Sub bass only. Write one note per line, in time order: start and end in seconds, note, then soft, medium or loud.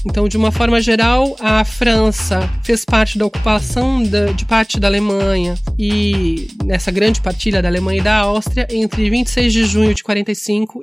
0.09 0.23 E1 loud
0.32 0.72 E2 medium
0.79 0.86 E1 medium
1.14 1.21 E1 loud
1.49 1.63 D1 loud
1.72 2.11 E1 loud
2.18 2.58 E2 medium
2.65 2.72 E1 medium
3.47 3.54 E2 medium
3.58 3.65 B1 medium
3.70 3.77 E1 medium
3.81 3.96 E1 loud
4.05 4.44 E2 medium
4.51 4.58 E1 medium
4.86 4.93 E1 loud
5.21 5.35 D1 loud
5.44 5.83 E1 medium
5.91 6.30 E2 medium
6.37 6.44 E1 medium
6.84 6.91 D1 medium
7.30 7.37 G1 medium
7.42 7.49 E1 loud
7.53 7.68 E1 loud
7.77 8.16 E2 medium
8.23 8.30 E1 medium
8.58 8.65 E1 loud
8.93 9.07 D1 loud
9.16 9.56 E1 loud
9.63 9.96 E2 medium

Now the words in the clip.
Então, de uma forma geral, a França fez parte da ocupação de parte da Alemanha e nessa grande partilha da Alemanha e da Áustria entre 26 de junho de 45